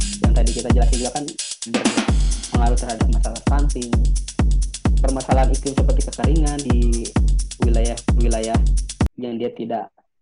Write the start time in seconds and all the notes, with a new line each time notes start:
0.01 open hi-hat, shaker
0.13 closed hi-hat, shaker
0.24 kick, closed hi-hat, shaker
0.36 closed hi-hat
0.47 open hi-hat, shaker
0.59 closed hi-hat, shaker
0.70 kick, closed hi-hat, shaker
0.82 open hi-hat
0.93 open hi-hat, shaker
1.05 closed hi-hat, shaker
1.16 closed hi-hat, shaker
1.28 closed hi-hat
1.39 open hi-hat, shaker
1.51 closed hi-hat, shaker
1.62 closed hi-hat, shaker
1.74 snare, closed hi-hat
1.85 snare, open hi-hat, shaker
1.97 snare, closed hi-hat, shaker
2.08 kick, closed hi-hat, crash, shaker
2.20 closed hi-hat
2.31 shaker
2.43 closed hi-hat, shaker
2.54 kick, closed hi-hat, shaker
2.66 closed hi-hat
2.77 shaker
2.90 closed hi-hat, shaker
3.01 kick, closed hi-hat, shaker
3.13 closed hi-hat
3.24 shaker
3.36 closed hi-hat, shaker
3.47 kick, closed hi-hat, shaker
3.59 closed hi-hat
3.70 shaker
3.82 closed hi-hat, shaker
3.93 kick, closed hi-hat, shaker
4.05 closed hi-hat
4.16 shaker
4.28 closed hi-hat, shaker
4.39 kick, closed hi-hat, shaker
4.51 closed hi-hat
4.62 shaker
4.74 closed hi-hat, shaker
4.85 kick, closed hi-hat, shaker
4.97 closed hi-hat
5.08 shaker
5.20 closed hi-hat, shaker
5.31 kick, closed hi-hat, shaker
5.43 closed hi-hat
5.54 shaker
5.67 closed hi-hat, shaker
5.78 kick, closed hi-hat, shaker
5.90 closed hi-hat
6.01 shaker
6.13 closed hi-hat, shaker
6.24 kick, closed hi-hat, shaker
6.36 closed hi-hat
6.47 shaker
6.59 closed hi-hat, shaker
6.70 kick, closed hi-hat, shaker
6.82 closed hi-hat
6.93 shaker
7.05 closed hi-hat, shaker
7.16 kick, closed hi-hat, shaker
7.28 closed hi-hat
7.39 shaker
7.51 closed hi-hat, shaker
7.62 kick, closed hi-hat, shaker
7.74 closed hi-hat
7.85 shaker
7.97 closed hi-hat, shaker
8.08 kick, closed hi-hat, shaker
8.21 closed hi-hat
8.31 shaker
8.44 closed hi-hat, shaker
8.54 kick, closed hi-hat, shaker
8.67 closed hi-hat
8.78 shaker
8.90 closed hi-hat, shaker
9.01 kick, closed hi-hat, shaker